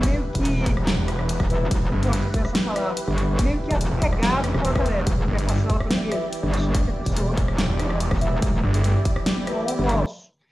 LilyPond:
<<
  \new Staff \with { instrumentName = "Brass ensemble" } { \time 4/4 \key e \minor \tempo 4 = 143 r2. r8 <e' b' e''>16 r16 | r2 r8 <e' b' e''>16 r4 r16 | r2. r16 <e' b' e''>16 r8 | r2 r8 <e' b' e''>16 r4 r16 |
r2. r8 <e' b' e''>16 r16 | r2 r8 <e' b' e''>16 r4 r16 | }
  \new Staff \with { instrumentName = "Supersaw synth" } { \time 4/4 \key e \minor << { b'1~ | b'1~ | b'1 | d''1~ |
d''1~ | d''1 | } \\ { <e e' g'>1~ | <e e' g'>1~ | <e e' g'>1~ | <e e' g'>1~ |
<e e' g'>1~ | <e e' g'>1 | } >> }
  \new Staff \with { instrumentName = "Detuned saw bass" } { \clef bass \time 4/4 \key e \minor r2 r16 e,,4 r8. | r8 g,,8. r2 r8. | r4 r16 e,,4 f,,8 r16 e,,4 | r8 g,,8. r2 r8. |
r2 r16 e,,4 r8. | r8 g,,8. r2 r8. | }
  \new Staff \with { instrumentName = "Wobble bass" } { \clef bass \time 4/4 \key e \minor g,,16 r8 e,,4. r4 e,,8. | e,,8 r2 r8. g,,8.~ | g,,16 r8 e,,16 e,,16 r4. e,,16 r4 | e,,8 r2 r8. g,,8.~ |
g,,16 r8 e,,4. r4 e,,8. | e,,8 r2 r8. g,,8. | }
  \new DrumStaff \with { instrumentName = "Drums" } \drummode { \time 4/4 <hh bd>8. <hh bd>16 hh8 <hh bd>16 ss16 <hh sn>8 <hh ss>16 ss16 hh16 <bd ss>16 hh8 | <hh bd>8. hh16 hh8 <hh bd>16 ss16 <hh sn>8 <hh ss>8 hh8 hh8 | <hh bd>8. <hh bd>16 hh8 <hh bd>16 ss16 <hh sn>8 <hh ss>16 ss16 hh16 <bd ss>16 hh8 | <hh bd>8. hh16 hh8 <hh bd>16 ss16 <hh sn>8 <hh ss>8 hh8 hh8 |
<hh bd>8. <hh bd>16 hh8 <hh bd>16 ss16 <hh sn>8 <hh ss>16 ss16 hh16 <bd ss>16 hh8 | <hh bd>8. hh16 hh8 <hh bd>16 ss16 <hh sn>8 <hh ss>8 hh8 hh8 | }
>>